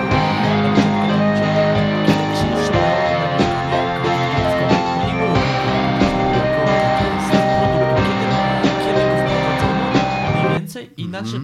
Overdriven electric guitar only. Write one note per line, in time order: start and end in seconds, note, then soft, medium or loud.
0.00 0.12 C4 medium
0.10 1.40 G#2 medium
0.10 1.40 D#3 medium
0.10 1.41 G#3 medium
0.10 1.42 C4 loud
0.10 1.41 D#4 medium
0.10 1.41 G#4 loud
1.41 2.71 G#2 medium
1.41 2.71 D#3 medium
1.41 2.72 G#3 medium
1.41 2.73 C4 medium
1.41 2.72 D#4 medium
1.41 2.72 G#4 medium
2.73 4.02 F3 medium
2.73 4.05 C4 medium
2.73 4.03 F4 medium
2.73 4.04 A4 loud
4.04 5.34 F3 medium
4.04 5.35 C4 medium
4.04 5.34 F4 medium
4.04 5.35 A4 medium
5.34 6.65 C3 medium
5.34 6.66 G3 loud
5.34 6.66 C4 medium
5.34 6.67 D#4 medium
5.34 6.67 G4 loud
6.66 7.95 C3 medium
6.66 7.96 G3 medium
6.66 7.97 C4 medium
6.66 7.98 D#4 medium
6.66 7.96 G4 medium
7.96 9.26 C3 medium
7.96 9.26 G3 medium
7.96 9.28 C4 loud
7.96 9.29 D#4 loud
7.96 9.27 G4 loud
9.27 10.57 C3 medium
9.27 10.57 G3 medium
9.27 10.57 C4 medium
9.27 10.57 D#4 medium
9.27 10.57 G4 medium